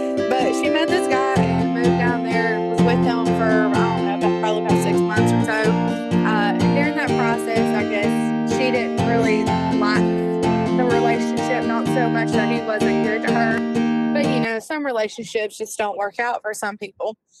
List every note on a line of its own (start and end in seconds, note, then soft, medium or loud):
0.00 0.17 C4 medium
0.00 0.17 E4 medium
0.00 0.17 G4 medium
0.00 0.16 D5 medium
0.17 0.40 E4 medium
0.17 0.40 G4 medium
0.17 0.41 D5 medium
0.40 0.64 C4 medium
0.40 0.64 E4 medium
0.40 0.65 G4 medium
0.40 0.63 D5 medium
0.64 0.88 E4 medium
0.64 0.88 G4 medium
0.64 0.88 D5 medium
0.88 1.12 C4 medium
0.88 1.12 E4 medium
0.88 1.11 G4 medium
0.88 1.10 D5 medium
1.11 1.36 E4 soft
1.11 1.36 G4 medium
1.11 1.35 D5 medium
1.35 1.59 F2 medium
1.35 1.59 C3 medium
1.35 1.60 F3 medium
1.35 1.59 C4 medium
1.35 1.59 F4 medium
1.35 1.58 A4 medium
1.59 1.83 F3 soft
1.59 1.84 C4 soft
1.59 1.84 F4 soft
1.59 1.83 A4 medium
1.84 2.07 F2 medium
1.84 2.08 C3 medium
1.84 2.08 F3 medium
1.84 2.07 C4 medium
1.84 2.06 F4 medium
1.84 2.06 A4 medium
2.07 2.29 F3 soft
2.07 2.30 C4 soft
2.07 2.31 F4 medium
2.07 2.31 A4 medium
2.30 2.78 F3 medium
2.30 2.77 C4 medium
2.30 2.79 F4 medium
2.30 2.78 A4 medium
2.78 3.02 F2 medium
2.78 3.02 C3 medium
2.78 3.02 F3 medium
2.78 3.02 C4 medium
2.78 3.02 F4 medium
2.78 3.01 A4 medium
3.02 3.25 F3 soft
3.02 3.25 C4 medium
3.02 3.26 F4 medium
3.02 3.26 A4 medium
3.25 3.50 F2 medium
3.25 3.50 C3 medium
3.25 3.50 F3 medium
3.25 3.50 C4 medium
3.25 3.49 F4 medium
3.25 3.48 A4 medium
3.49 3.73 F3 soft
3.49 3.74 C4 soft
3.49 3.74 F4 soft
3.49 3.73 A4 soft
3.74 3.98 F2 medium
3.74 3.98 C3 medium
3.74 3.98 F3 medium
3.74 3.97 C4 medium
3.74 3.96 F4 medium
3.74 3.96 A4 medium
3.97 4.20 F3 soft
3.97 4.20 C4 soft
3.97 4.21 F4 soft
3.97 4.21 A4 medium
4.21 4.68 F3 medium
4.21 4.69 C4 medium
4.21 4.69 F4 medium
4.21 4.70 A4 medium
4.69 4.93 F2 medium
4.69 4.93 C3 medium
4.69 4.93 F3 medium
4.69 4.93 C4 medium
4.69 4.93 F4 medium
4.69 4.91 A4 medium
4.92 5.15 F3 soft
4.92 5.17 C4 soft
4.92 5.17 F4 medium
4.92 5.17 A4 medium
5.16 5.40 A#2 medium
5.16 5.41 F3 medium
5.16 5.41 A#3 medium
5.16 5.40 D4 medium
5.16 5.39 A#4 loud
5.40 5.64 A#3 soft
5.40 5.64 D4 medium
5.40 5.64 A#4 medium
5.64 5.88 A#2 medium
5.64 5.88 F3 medium
5.64 5.89 A#3 medium
5.64 5.88 D4 medium
5.64 5.86 A#4 loud
5.88 6.11 A#3 soft
5.88 6.12 D4 medium
5.88 6.12 A#4 medium
6.11 6.59 F3 medium
6.11 6.59 A#3 medium
6.11 6.59 D4 medium
6.11 6.60 A#4 medium
6.59 6.84 A#2 medium
6.59 6.84 F3 medium
6.59 6.84 A#3 medium
6.59 6.83 D4 medium
6.59 6.82 A#4 medium
6.83 7.07 A#3 soft
6.83 7.08 D4 soft
6.83 7.07 A#4 medium
7.07 7.31 D#3 medium
7.07 7.32 A#3 medium
7.07 7.32 D#4 medium
7.07 7.30 G4 medium
7.32 7.55 A#3 soft
7.32 7.55 D#4 medium
7.32 7.55 G4 medium
7.56 7.79 D#3 medium
7.56 7.80 A#3 medium
7.56 7.79 D#4 medium
7.56 7.78 G4 medium
7.79 8.02 A#3 soft
7.79 8.02 D#4 medium
7.79 8.03 G4 medium
8.03 8.49 D#3 medium
8.03 8.50 A#3 medium
8.03 8.50 D#4 medium
8.03 8.50 G4 medium
8.50 8.75 D#3 medium
8.50 8.75 A#3 medium
8.50 8.74 D#4 medium
8.50 8.73 G4 medium
8.75 8.99 A#3 soft
8.75 8.99 D#4 medium
8.75 8.99 G4 medium
8.97 9.22 F2 medium
8.97 9.22 C3 medium
8.97 9.22 F3 medium
8.97 9.23 A3 medium
8.97 9.23 C4 medium
8.97 9.22 A4 medium
9.23 9.46 F3 soft
9.23 9.46 A3 soft
9.23 9.46 C4 medium
9.23 9.47 A4 medium
9.46 9.70 F2 medium
9.46 9.70 C3 medium
9.46 9.71 F3 medium
9.46 9.70 A3 medium
9.46 9.71 C4 medium
9.46 9.70 A4 medium
9.71 9.94 F3 soft
9.71 9.94 A3 medium
9.71 9.95 C4 medium
9.71 9.95 A4 medium
9.95 10.42 F3 medium
9.95 10.42 A3 medium
9.95 10.42 C4 medium
9.95 10.43 A4 medium
10.43 10.66 F2 medium
10.43 10.66 C3 medium
10.43 10.66 F3 medium
10.43 10.66 A3 medium
10.43 10.65 C4 medium
10.43 10.65 A4 medium
10.66 10.89 F3 soft
10.66 10.90 A3 soft
10.66 10.90 C4 medium
10.66 10.90 A4 medium
10.90 11.14 D#3 medium
10.90 11.14 A#3 medium
10.90 11.13 D#4 medium
10.90 11.12 G4 medium
11.13 11.36 A#3 soft
11.13 11.37 D#4 medium
11.13 11.37 G4 medium
11.37 11.61 D#3 medium
11.37 11.61 A#3 medium
11.37 11.62 D#4 medium
11.37 11.60 G4 medium
11.62 11.85 A#3 soft
11.62 11.86 D#4 medium
11.62 11.85 G4 medium
11.85 12.31 D#3 medium
11.85 12.32 A#3 medium
11.85 12.32 D#4 medium
11.85 12.33 G4 medium
12.32 12.56 D#3 medium
12.32 12.57 A#3 medium
12.32 12.56 D#4 medium
12.32 12.54 G4 medium
12.56 12.80 A#3 soft
12.56 12.80 D#4 soft
12.56 12.80 G4 medium
12.80 13.04 D#3 medium
12.80 13.04 A#3 medium
12.80 13.04 D#4 medium
12.80 13.02 G4 medium
13.03 13.27 A#3 soft
13.03 13.27 D#4 soft
13.03 13.27 G4 medium
13.27 13.51 D#3 medium
13.27 13.52 A#3 medium
13.27 13.52 D#4 medium
13.27 13.50 G4 medium
13.51 13.74 A#3 soft
13.51 13.75 D#4 medium
13.51 13.75 G4 medium
13.75 14.22 D#3 medium
13.75 14.23 A#3 medium
13.75 14.23 D#4 medium
13.75 14.24 G4 medium
14.23 14.45 D#3 medium
14.23 14.45 A#3 medium
14.23 14.45 D#4 medium
14.23 14.45 G4 medium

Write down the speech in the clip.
but she met this guy and moved down there and was with him for I don't know about probably about six months or so. Uh, and during that process, I guess she didn't really like the relationship. Not so much that he wasn't good to her, but you know, some relationships just don't work out for some people.